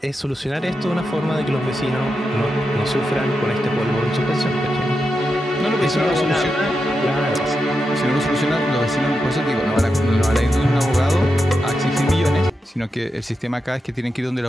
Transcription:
0.55 C#3 G#3 A3 F#4
5.17 D3 A3 C#4
7.48 D4
9.76 F#2 C#3 A3 C#4 F#4 G#4, cabasa
9.94 darbuka dum, cabasa
10.23 C#2, cabasa
10.36 cross-stick, cabasa
10.52 cabasa
10.64 B2
10.81 cabasa
10.93 F#2, darbuka ka, cabasa
11.10 cabasa
11.20 A3 C#4 F#4, darbuka ka, darbuka dum
11.24 G#4
11.39 darbuka tek, cabasa
11.51 cross-stick, cabasa
11.68 cabasa
11.81 darbuka ka
11.97 darbuka tek, cabasa
12.07 F#2 A3 C#4 F#4, darbuka ka, cabasa
12.11 A4
12.25 darbuka ka, darbuka dum, cabasa
12.38 darbuka tek

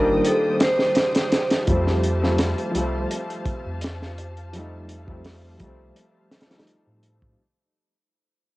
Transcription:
Already playing: G1 D#3 G3 A#3 D4 F4 G4 A#4 C5 G5 D#6, downlifter
0.25 A4, closed hi-hat
0.60 C5, snare, closed hi-hat
0.79 snare
0.95 snare, closed hi-hat
1.15 snare, closed hi-hat
1.32 snare, closed hi-hat
1.51 snare, closed hi-hat
1.67 F2 F3 G3 A3 F5 A5, kick, closed hi-hat
1.72 C4
1.87 snare
2.04 closed hi-hat
2.22 F3 G3 A3, snare
2.27 C4
2.39 snare, closed hi-hat
2.58 closed hi-hat
2.71 C2 F3 G3, closed hi-hat
2.78 A3 C4
3.11 closed hi-hat
3.30 closed hi-hat
3.46 kick, closed hi-hat
3.66 F2
3.81 snare, closed hi-hat
4.02 snare
4.18 closed hi-hat
4.37 closed hi-hat
4.53 F3 G3 A3, closed hi-hat
4.57 D#4
4.89 closed hi-hat
5.07 F3 G3 A3, kick
5.12 C4
5.24 snare, open hi-hat
5.57 C2 F3 G3, kick, closed hi-hat
5.63 A3 C4
5.96 closed hi-hat
6.31 snare, closed hi-hat
6.40 snare, closed hi-hat
6.47 F3 G3
6.51 A3, snare, closed hi-hat
6.56 D#4, snare, closed hi-hat
6.67 closed hi-hat
6.87 A2
7.03 closed hi-hat
7.22 kick

